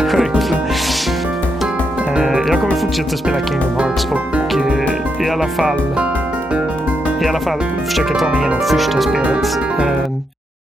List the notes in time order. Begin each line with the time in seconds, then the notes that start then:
Already playing: C4 G#4 C5
0.00 D#3
0.16 G4, djembe slap, djembe tone
0.25 djembe slap
0.34 D#4, djembe bass
0.52 D#4, djembe slap, djembe tone
0.70 C5, djembe bass
0.80 djembe slap
0.89 djembe slap, djembe tone
1.07 F3, djembe bass
1.16 djembe slap
1.24 D5, djembe tone
1.43 djembe slap, djembe bass
1.60 C4 G#4, djembe tone
1.79 djembe slap, djembe bass
1.97 C5, djembe tone
2.07 djembe slap
2.16 D#3, djembe bass
2.34 G4, djembe slap, djembe tone
2.44 djembe slap
2.52 D#4, djembe bass
2.71 D#4, djembe slap, djembe tone
2.88 djembe bass
2.98 djembe slap
3.07 djembe slap, djembe tone
3.25 F3, djembe bass
3.34 djembe slap
3.43 D5, djembe tone
3.52 djembe slap
3.61 djembe slap, djembe bass
3.79 C4 G#4, djembe slap, djembe tone
3.97 djembe slap, djembe bass
4.15 C5, djembe slap, djembe tone
4.33 D#3, djembe bass
4.51 G4, djembe tone
4.60 djembe slap
4.69 D#4, djembe slap, djembe bass
4.87 D#4, djembe slap, djembe tone
5.05 C5, djembe bass
5.14 djembe slap
5.23 djembe tone
5.42 F3, djembe bass
5.51 djembe slap
5.60 D5, djembe tone
5.78 djembe slap, djembe bass
5.97 C4 F4, djembe tone
6.15 C5, djembe slap, djembe bass
6.33 A#4, djembe tone
6.42 djembe slap
6.51 D#3, djembe bass
6.68 D#4, djembe slap, djembe tone
6.78 djembe slap
6.87 C5, djembe bass
7.05 D#4, djembe slap, djembe tone
7.24 C5, djembe bass
7.33 djembe slap
7.42 djembe slap, djembe tone
7.60 F3, djembe bass
7.70 djembe slap
7.78 D#5, djembe tone
7.88 F5
7.97 D5, djembe slap, djembe bass
8.06 C5
8.15 C4 D5, djembe tone
8.24 D#5
8.33 C5, djembe bass
8.42 A#4
8.51 C5, djembe tone
8.60 D5, djembe slap
8.69 D#3 C5, djembe bass
8.79 A#4
8.88 G#4, djembe slap, djembe tone
8.97 G4, djembe slap
9.06 G#4, djembe bass
9.15 A#4
9.24 D#4 G#4, djembe slap, djembe tone
9.34 G4
9.42 G#4, djembe bass
9.52 A#4, djembe slap
9.61 G#4, djembe slap, djembe tone
9.70 F4
9.79 F3, djembe bass
9.88 djembe slap
9.97 djembe tone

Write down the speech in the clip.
sjöjungfrun. uh, jag kommer fortsätta spela Kingdom Hearts och uh, i alla fall i alla fall försöka ta mig igenom första spelet. Um,